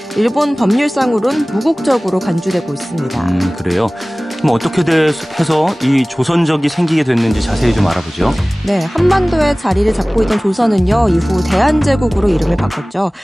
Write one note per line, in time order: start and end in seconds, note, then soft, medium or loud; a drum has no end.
0.00 7.27 A#3 medium
0.00 6.11 G4 medium
0.00 7.27 G4 medium
0.00 2.47 A4 medium
0.00 6.11 D5 medium
0.00 7.27 F5 medium
0.00 6.11 A5 medium
0.00 tambourine soft
0.00 riser medium
0.04 tambourine soft
0.08 snare medium
0.08 closed hi-hat medium
0.08 tambourine soft
0.11 tambourine soft
0.28 closed hi-hat soft
0.28 tambourine soft
0.41 tambourine medium
0.58 0.71 A#3 medium
0.58 0.71 D4 medium
0.58 0.71 F4 medium
0.58 0.71 A4 medium
0.58 closed hi-hat soft
0.58 tambourine soft
0.71 snare medium
0.71 closed hi-hat medium
0.71 tambourine soft
0.88 closed hi-hat soft
1.01 1.12 A#3 medium
1.01 1.12 D4 medium
1.01 1.12 F4 medium
1.01 1.12 A4 loud
1.01 tambourine medium
1.18 closed hi-hat soft
1.24 closed hi-hat soft
1.31 1.42 A#3 medium
1.31 1.42 D4 medium
1.31 1.42 F4 medium
1.31 1.42 G4 medium
1.31 snare medium
1.31 closed hi-hat medium
1.31 tambourine soft
1.39 closed hi-hat soft
1.48 1.61 A#3 medium
1.48 1.61 D4 medium
1.48 1.61 F4 medium
1.48 1.61 A4 medium
1.48 closed hi-hat soft
1.48 tambourine soft
1.61 tambourine medium
1.78 1.86 A#3 medium
1.78 1.86 D4 medium
1.78 1.86 F4 medium
1.78 1.86 A4 medium
1.78 closed hi-hat soft
1.78 tambourine soft
1.91 snare medium
1.91 closed hi-hat medium
1.91 tambourine soft
2.08 closed hi-hat medium
2.08 tambourine soft
2.21 2.32 A#3 medium
2.21 2.32 D4 medium
2.21 2.32 F4 medium
2.21 2.32 A4 medium
2.21 tambourine medium
2.38 closed hi-hat soft
2.38 tambourine soft
2.47 tambourine soft
2.51 7.27 A#4 medium
2.51 snare medium
2.51 closed hi-hat medium
2.51 tambourine soft
2.57 tambourine soft
2.68 tambourine soft
2.81 snare medium
2.81 tambourine medium
2.98 3.06 A#3 medium
2.98 3.06 D4 medium
2.98 3.06 F4 medium
2.98 3.06 A4 loud
2.98 closed hi-hat soft
2.98 tambourine soft
3.11 snare medium
3.11 closed hi-hat medium
3.11 tambourine soft
3.28 tambourine soft
3.41 3.52 A#3 medium
3.41 3.52 D4 medium
3.41 3.52 F4 medium
3.41 3.52 A4 loud
3.41 snare medium
3.41 tambourine medium
3.58 closed hi-hat medium
3.58 tambourine soft
3.71 snare medium
3.71 closed hi-hat medium
3.71 tambourine soft
3.88 closed hi-hat soft
3.88 tambourine soft
4.01 snare medium
4.01 tambourine medium
4.18 4.58 A#3 medium
4.18 4.58 D4 medium
4.18 4.58 F4 medium
4.18 4.58 C5 medium
4.18 closed hi-hat soft
4.18 tambourine soft
4.31 snare medium
4.31 closed hi-hat medium
4.31 tambourine soft
4.48 closed hi-hat medium
4.48 tambourine soft
4.61 4.72 A#3 loud
4.61 4.72 D4 medium
4.61 4.72 F4 medium
4.61 4.72 G4 loud
4.61 snare medium
4.61 tambourine medium
4.78 tambourine soft
4.91 snare medium
4.91 closed hi-hat medium
4.91 tambourine soft
5.08 snare medium
5.08 closed hi-hat soft
5.08 tambourine soft
5.21 snare medium
5.21 tambourine medium
5.31 snare medium
5.38 5.51 A#3 medium
5.38 5.51 D4 medium
5.38 5.51 F4 medium
5.38 5.51 A4 medium
5.38 snare medium
5.38 closed hi-hat soft
5.38 tambourine soft
5.41 snare medium
5.51 snare medium
5.51 closed hi-hat medium
5.51 tambourine soft
5.68 snare medium
5.68 closed hi-hat soft
5.68 tambourine soft
5.81 5.92 A#3 medium
5.81 5.92 D4 medium
5.81 5.92 F4 medium
5.81 5.92 A4 loud
5.81 snare loud
5.81 tambourine medium
5.98 closed hi-hat medium
5.98 tambourine soft
6.05 closed hi-hat medium
6.71 snare medium
6.88 snare medium
7.18 snare medium
7.31 7.75 G1 loud
7.31 7.71 A#3 loud
7.31 12.93 A#3 medium
7.31 7.71 D4 medium
7.31 12.93 F4 medium
7.31 7.71 F4 medium
7.31 7.71 A4 loud
7.31 12.93 A5 medium
7.31 kick loud
7.31 closed hi-hat medium
7.31 crash loud
7.31 downlifter medium
7.48 snare soft
7.61 tambourine medium
7.78 7.89 G1 loud
7.78 7.86 A#3 medium
7.78 7.86 D4 medium
7.78 7.86 F4 medium
7.78 7.86 A4 loud
7.78 closed hi-hat soft
7.91 clap loud
7.91 closed hi-hat medium
8.21 8.35 G1 loud
8.21 8.32 A#3 loud
8.21 8.32 D4 medium
8.21 8.32 F4 medium
8.21 8.32 A4 loud
8.38 8.66 G1 loud
8.38 kick loud
8.38 closed hi-hat medium
8.51 closed hi-hat medium
8.68 closed hi-hat soft
8.81 tambourine medium
8.98 9.55 G1 loud
8.98 9.38 A#3 medium
8.98 9.38 D4 medium
8.98 9.38 F4 medium
8.98 9.38 C5 medium
8.98 closed hi-hat soft
9.11 clap loud
9.11 closed hi-hat medium
9.28 snare soft
9.41 9.52 A#3 loud
9.41 9.52 D4 medium
9.41 9.52 F4 medium
9.41 9.52 G4 loud
9.41 closed hi-hat medium
9.71 kick loud
9.71 closed hi-hat medium
9.88 10.29 F1 loud
9.88 snare soft
10.01 tambourine medium
10.18 10.31 A#3 medium
10.18 10.31 D4 medium
10.18 10.31 F4 medium
10.18 10.31 A4 medium
10.18 closed hi-hat soft
10.31 clap loud
10.31 closed hi-hat medium
10.61 10.72 A#3 medium
10.61 10.72 D4 medium
10.61 10.72 F4 medium
10.61 10.72 A4 loud
10.78 kick loud
10.78 closed hi-hat medium
10.91 11.53 D2 loud
10.91 11.02 A#3 medium
10.91 11.02 D4 medium
10.91 11.02 F4 medium
10.91 11.02 G4 medium
10.91 kick loud
10.91 closed hi-hat medium
11.08 11.19 A#3 medium
11.08 11.19 D4 medium
11.08 11.19 F4 medium
11.08 11.19 A4 loud
11.08 closed hi-hat soft
11.15 closed hi-hat soft
11.21 11.64 A#3 loud
11.21 11.64 D4 medium
11.21 11.64 F4 medium
11.21 11.64 A4 loud
11.21 snare soft
11.21 closed hi-hat soft
11.21 tambourine soft
11.25 tambourine soft
11.30 closed hi-hat soft
11.30 tambourine soft
11.34 tambourine soft
11.38 closed hi-hat soft
11.38 tambourine soft
11.42 tambourine soft
11.45 tambourine medium
11.48 clap loud
11.48 closed hi-hat medium
11.48 tambourine medium
11.53 11.79 C#2 loud
11.68 11.80 A#3 loud
11.68 11.80 D4 medium
11.68 11.79 F4 medium
11.68 11.80 A4 loud
11.68 closed hi-hat medium
11.81 12.09 G1 medium
11.81 12.54 A#3 medium
11.81 12.54 D4 medium
11.81 12.54 F4 medium
11.81 12.54 A4 medium
12.11 12.56 G1 loud
12.11 kick loud
12.11 closed hi-hat medium
12.28 snare soft
12.42 tambourine medium
12.58 12.69 G1 loud
12.58 12.67 A#3 medium
12.58 12.66 D4 medium
12.58 12.67 F4 medium
12.58 12.67 A4 loud
12.71 clap loud
12.71 closed hi-hat medium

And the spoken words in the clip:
일본 법률상으로는 무국적으로 간주되고 있습니다. 음, 그래요. 그럼 어떻게 돼- 해서 이 조선적이 생기게 됐는지 자세히 좀 알아보죠. 네, 한반도에 자리를 잡고 있던 조선은요, 이후 대한제국으로 이름을 바꿨죠.